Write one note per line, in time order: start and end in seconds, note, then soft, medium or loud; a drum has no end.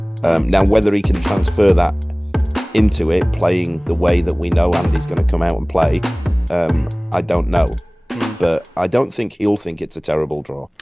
0.00 0.36 A2 loud
0.17 closed hi-hat medium
0.39 0.60 A1 loud
0.60 0.81 A1 loud
0.60 kick medium
0.60 cross-stick loud
0.60 closed hi-hat medium
0.66 closed hi-hat medium
0.71 closed hi-hat medium
0.77 closed hi-hat medium
0.82 closed hi-hat medium
1.04 1.27 A1 loud
1.04 kick loud
1.15 snare medium
1.26 1.36 A2 loud
1.26 snare loud
1.26 clap medium
1.26 closed hi-hat medium
1.37 1.68 E2 loud
1.37 kick loud
1.48 cross-stick medium
1.48 open hi-hat medium
1.69 2.32 D2 loud
1.69 kick loud
1.69 closed hi-hat medium
2.02 closed hi-hat medium
2.34 2.55 D2 loud
2.34 kick medium
2.34 cross-stick loud
2.34 closed hi-hat medium
2.40 closed hi-hat medium
2.45 closed hi-hat medium
2.51 closed hi-hat soft
2.56 snare loud
2.56 clap medium
2.78 3.20 D2 loud
2.78 kick loud
2.78 closed hi-hat medium
3.00 closed hi-hat medium
3.21 3.66 A2 loud
3.21 kick loud
3.21 cross-stick loud
3.21 closed hi-hat medium
3.43 closed hi-hat medium
3.65 3.85 D3 loud
3.65 closed hi-hat medium
3.86 4.07 D2 loud
4.08 4.50 D2 loud
4.08 kick medium
4.08 cross-stick loud
4.08 closed hi-hat medium
4.30 closed hi-hat medium
4.52 4.75 D2 loud
4.52 kick medium
4.73 4.84 D3 loud
4.73 snare loud
4.73 clap medium
4.73 closed hi-hat medium
4.84 5.16 D3 loud
4.84 kick loud
4.95 cross-stick medium
4.95 open hi-hat medium
5.17 5.62 A#1 loud
5.17 kick loud
5.17 closed hi-hat medium
5.50 closed hi-hat medium
5.61 5.73 D2 loud
5.71 5.82 A#1 loud
5.82 6.16 A#2 loud
5.82 kick medium
5.82 cross-stick loud
5.82 closed hi-hat medium
5.88 closed hi-hat medium
5.93 closed hi-hat medium
5.99 closed hi-hat soft
6.04 snare loud
6.04 clap medium
6.15 6.25 C2 loud
6.26 6.47 A#1 loud
6.26 kick loud
6.26 closed hi-hat medium
6.47 closed hi-hat medium
6.69 7.32 A2 loud
6.69 kick loud
6.69 cross-stick medium
6.69 closed hi-hat medium
6.91 closed hi-hat medium
7.13 closed hi-hat medium
7.34 7.55 A1 loud
7.56 7.77 A1 loud
7.56 kick medium
7.56 cross-stick loud
7.56 closed hi-hat medium
7.62 closed hi-hat medium
7.67 closed hi-hat medium
7.72 closed hi-hat medium
7.78 closed hi-hat medium
8.10 snare medium
8.21 snare loud
8.21 clap medium
8.21 closed hi-hat medium
8.43 cross-stick medium
8.43 open hi-hat medium
8.65 closed hi-hat medium
8.97 closed hi-hat medium